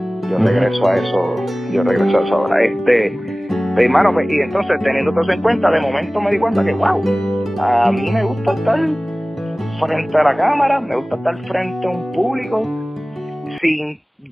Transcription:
Already playing: A2 F#3 A3 E4 F#4
0.22 F#3 A4
0.43 B2 B4
0.73 C#4
0.84 C#5
0.94 B3 A4
1.24 C#4
1.37 G4
1.47 A4
1.75 B3
1.88 B4
1.96 G3 D4 G4
2.27 D4
2.47 D4
2.79 D4
2.99 D4
3.28 D4
3.49 F#2 A3 C#4 F#4 A4
3.80 C#4
4.00 A3
4.30 C#4
4.51 F#4
4.80 A3
5.00 F#2
5.31 D4
5.51 A3
5.82 D4
6.03 E4
6.31 A3
6.52 G2 G4
6.84 A3
7.03 G3 B4
7.46 A4
7.56 G4
7.85 G3
7.97 G4
8.06 A2 A4
8.37 C#4
8.48 G4
8.57 E3 A4
8.87 C#4
9.08 E4
9.37 E3
9.58 A2 E3 C#4 E4 A4
9.88 C#4
10.09 A4
10.39 E4
10.61 A4
10.92 E4
11.12 B2
11.43 B3
11.63 F#4
11.94 D4
12.13 G4
12.43 D4
12.64 D3
12.96 A3
13.16 F#4
13.46 D4

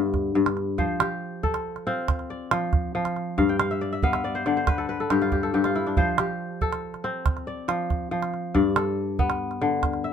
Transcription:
Already playing: G2 D3 B3 G4 E5
0.14 calabash thump, calabash click
0.35 G2
0.46 calabash click
0.57 calabash click
0.78 F3 C5, calabash thump
1.00 G4, calabash click
1.43 A4, calabash thump
1.54 calabash click
1.76 calabash click
1.87 C4 F4, calabash click
2.08 calabash thump, calabash click
2.19 calabash click
2.30 D5
2.51 F3, calabash click
2.73 calabash thump, calabash click
2.95 F3
3.05 calabash click
3.16 calabash click
3.38 G2 F5, calabash thump, calabash click
3.49 G5
3.60 F5, calabash click
3.71 E5
3.81 D5
3.93 E5
4.03 B3 F5, calabash thump
4.13 E5, calabash click
4.24 D5
4.35 C5
4.46 D3 D5, calabash click
4.57 C5
4.67 B4, calabash thump, calabash click
4.78 A4
4.89 B4
5.00 A4
5.10 G2 G4, calabash click
5.22 F4, calabash click
5.32 G4, calabash thump
5.43 A4
5.54 G2 G4
5.64 F4, calabash click
5.75 E4
5.87 D4
5.97 F3 C5, calabash thump
6.18 G4, calabash click
6.61 A4, calabash thump
6.73 calabash click
6.94 calabash click
7.04 C4, calabash click
7.26 calabash thump, calabash click
7.37 calabash click
7.47 D5
7.68 F3, calabash click
7.90 calabash thump, calabash click
8.11 F3
8.22 calabash click
8.34 calabash click
8.54 G2 D5, calabash thump
8.76 A4, calabash click
9.19 B3, calabash thump
9.30 calabash click
9.51 calabash click
9.61 D3, calabash click
9.83 calabash thump, calabash click
9.93 calabash click
10.04 E5

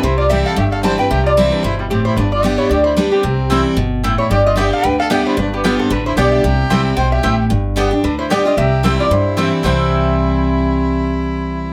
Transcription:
0.03 C2 C3 E4 C5
0.18 F4 D5
0.29 E3 G3 C4 E4 G4 E5
0.45 A4 F5
0.56 G1 G2 G4 E5
0.71 A4 F5
0.83 E3 G3 C4 E4 C5 A5
0.98 C4 E4 B4 G5
1.10 C2 C3 G4 E5
1.25 F4 D5
1.37 E3 G3 C4 E4 C5
1.52 D4 B4
1.63 G1 B2 E4 C5
1.79 G3 E4
1.90 A2 C4 G4
2.05 E4 C5
2.16 G1 G2 D4 B4
2.32 F4 D5
2.43 G3 B3 D4 G4 E5
2.58 E4 C#5
2.69 D2 D3 G4 D5
2.84 E4 C5
2.97 G3 B3 D4 G4 B4
3.12 C4 G4
3.23 C2 C3
3.50 E3 G3 C4 E4 C5 G5
3.76 G1 B2
4.03 A2 C4 E4 C5 G5
4.18 E4 C#5
4.30 G1 G2 G4 D5
4.46 F4 D#5
4.56 G3 B3 D4 G4 D5 E5 G5
4.73 A4 F5
4.83 D2 D3 B4 G5
4.99 A4 F5
5.10 G3 B3 D4 G4 D5 E5 G5
5.26 E4 C5
5.37 G1 G2 D4 B4
5.54 B3 G4
5.64 G3 B3 D4 F4 G4 D5 G5
5.79 C4 A4
5.90 A1 D3 D4 B4
6.06 E4 C5
6.17 B1 G3 B3 D4 G4 D5 G5
6.32 G4 E5
6.43 C2 C3
6.70 C2 E3 G3 C4 E4 C5 G5
6.97 B1 B2 C5 G5
7.12 G4 E5
7.23 A1 A2 C4 E4 C5 G5
7.50 G1 G2
7.76 G3 B3 D4 G4 D5 G5
7.91 D4 G4
8.03 D2 D3 D4 B4
8.19 E4 C5
8.30 G3 B3 D4 G4 D5 G5
8.44 D4 F4 G4 D#5
8.57 C2 C3 G4 E5
8.83 E3 G3 C4 E4 C5 G5
8.98 F4 D5
9.10 G2 E4 C5
9.37 E3 G3 C4 E4 C5 G5
9.63 C2 C3 E3 G3 C4 E4 C5 G5

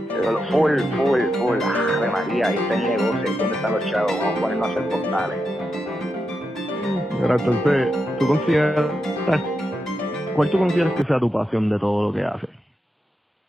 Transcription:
0.09 C2 A#3 G4 A#4 D5
0.22 D3 C5 A#5
0.36 G3 A#4 C5 F5
0.50 A#3 A#4 C6
0.64 F3 C4 A#4 G5
0.78 G3 D4 F5
0.91 F3 F4 G4
0.96 A#4
1.06 G3 C4 A#5
1.19 C4 A#4 G5
1.24 A#4
1.33 G3 C4 F6
1.47 C3 F4 C5
1.53 A#4
1.60 G3 D4 C6
1.75 A#3 G4 D5
1.81 A#4
1.88 D3 C5 A#5
2.02 G3 C5 F5
2.11 A#4
2.16 A#3 A#4 C6
2.29 F3 C4 G5
2.39 G3 A#4
2.44 D4 F5
2.56 F3 F4 G4
2.68 G3 C4 A#4 A#5
2.84 C4 A#4 G5
2.97 G3 C4 A#4 F6
3.12 C3 F4 C5
3.26 G3 D4 C6
3.39 F2 G3 F4 A4 D5
3.53 D3 A4 G5
3.67 F3 A4 E5
3.81 G3 G4 A5
3.94 E3 C4 A4 F5
4.08 F3 D4 E5
4.20 E3 E4 G4
4.26 A4
4.35 F3 C4 G5
4.49 A3 G4 F5
4.54 A4
4.63 F3 C4 D6
4.77 C3 E4 C5
4.82 A4
4.90 F3 D4 A5
5.04 G3 F4 D5
5.12 A4
5.18 D3 A4 G5
5.31 F3 A4 E5
5.41 A4
5.45 G3 G4 A5
5.59 E3 C4 F5
5.70 D4 A4 E5
5.74 F3
5.86 E3 E4 G4
5.99 F3 C4 A4 G5
6.14 A3 G4 F5
6.27 F3 C4 A4 D6
6.41 C3 E4 C5
6.55 F3 D4 A5
6.68 C2 A#3 G4 A#4 D5
6.83 D3 C5 A#5
6.96 G3 A#4 C5 F5
7.10 A#3 A#4 C6
7.24 F3 C4 A#4 G5
7.38 G3 D4 F5
7.52 F3 F4 G4
7.56 A#4
7.66 G3 C4 A#5
7.78 C4 A#4 G5
7.85 A#4
7.93 G3 C4 F6
8.07 C3 F4 C5
8.14 A#4
8.20 G3 D4 C6
8.34 A#3 G4 D5
8.43 A#4
8.48 D3 C5 A#5
8.62 G3 C5 F5
8.70 A#4
8.76 A#3 A#4 C6
8.89 F3 C4 G5
9.00 A#4 F5
9.04 G3 D4
9.16 F3 F4 G4
9.29 G3 C4 A#4 A#5
9.44 C4 A#4 G5
9.58 G3 C4 A#4 F6
9.72 C3 F4 C5
9.86 G3 D4 C6
9.99 F2 G3 F4 A4 D5
10.13 D3 A4 G5
10.27 F3 A4 E5
10.41 G3 G4 A5
10.54 E3 C4 A4 F5
10.69 F3 D4 E5
10.81 E3 E4 G4
10.86 A4
10.96 F3 C4 G5

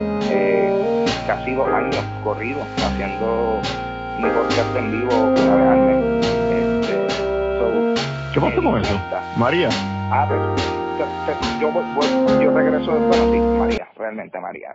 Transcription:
Already playing: E2 C#3 G#3 C4 D#4 G#4 A#4 C5 D#5
0.00 G#3
0.20 D#2 A#4 G5, brush sweep, snare
0.30 G3
0.83 A#3
1.06 A#1, snare, hi-hat pedal
1.65 A#3 C4 D#4 G4 G#4
1.92 G#1 G#3 C4 G5, brush sweep, snare
2.77 C2, snare, hi-hat pedal
3.63 A#1, brush sweep, snare
4.23 A#3 C4 D#4 G4 G#4
4.49 G#1, snare, hi-hat pedal
5.10 C4, snare
5.35 C2 C#3 E3 A#3 C4 G4 C5 E5, brush sweep, snare
6.01 A#3
6.22 A#1, snare, hi-hat pedal
6.81 muted upright bass stroke, snare
6.88 G3
7.08 C2, brush sweep, snare
7.17 G3
7.68 muted upright bass stroke
7.72 A#3
7.95 C#2, snare, hi-hat pedal
8.82 F2 D#4 F4 G5, brush sweep, snare
9.69 G2, snare, hi-hat pedal
10.29 F3 A#3 D#4 G4 G#4
10.55 F2, brush sweep, snare
11.40 D#2, snare, hi-hat pedal
12.01 C4, snare
12.26 D2 F3 G#3 C4 D4 G#4 C5 F5, brush sweep, snare
12.88 A#3
13.11 C2, snare, hi-hat pedal
13.70 G#3, snare

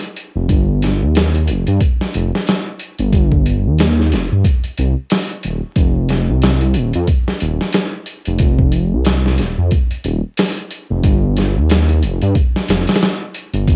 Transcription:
0.03 closed hi-hat
0.16 closed hi-hat
0.36 F1
0.49 G1, kick, closed hi-hat
0.82 snare, closed hi-hat
1.02 D#2
1.15 snare, closed hi-hat
1.35 closed hi-hat
1.48 F1, closed hi-hat
1.67 G2, closed hi-hat
1.80 kick, closed hi-hat
2.01 snare
2.14 F1, closed hi-hat
2.35 snare
2.47 snare, closed hi-hat
2.79 closed hi-hat
2.99 G1, closed hi-hat
3.13 G1, kick, closed hi-hat
3.32 kick
3.46 closed hi-hat
3.66 D#2
3.78 snare, closed hi-hat
4.00 snare
4.12 F1, snare, closed hi-hat
4.32 G2
4.44 kick, closed hi-hat
4.64 closed hi-hat
4.78 C2, closed hi-hat
5.10 snare, open hi-hat
5.29 closed hi-hat
5.43 D#1, closed hi-hat
5.76 F1, kick, closed hi-hat
6.09 snare, closed hi-hat
6.29 C2
6.42 snare, closed hi-hat
6.61 closed hi-hat
6.74 D#1, closed hi-hat
6.94 F2, closed hi-hat
7.08 kick, closed hi-hat
7.28 snare
7.40 D#1, closed hi-hat
7.61 snare
7.73 snare, closed hi-hat
8.06 closed hi-hat
8.25 F1, closed hi-hat
8.39 F1, kick, closed hi-hat
8.59 kick
8.72 closed hi-hat
8.93 C2
9.05 snare, closed hi-hat
9.26 snare
9.38 D#1, snare, closed hi-hat
9.58 F2
9.71 kick, closed hi-hat
9.91 closed hi-hat
10.04 D#1, closed hi-hat
10.37 snare, open hi-hat
10.57 closed hi-hat
10.71 closed hi-hat
10.90 F1
11.03 G1, kick, closed hi-hat
11.37 snare, closed hi-hat
11.57 D#2
11.70 snare, closed hi-hat
11.89 closed hi-hat
12.03 F1, closed hi-hat
12.22 G2, closed hi-hat
12.35 kick, closed hi-hat
12.56 snare
12.69 F1, snare, closed hi-hat
12.87 snare, closed hi-hat
12.94 snare, closed hi-hat
13.01 snare, closed hi-hat
13.35 closed hi-hat
13.54 G1, closed hi-hat
13.68 G1, kick, closed hi-hat

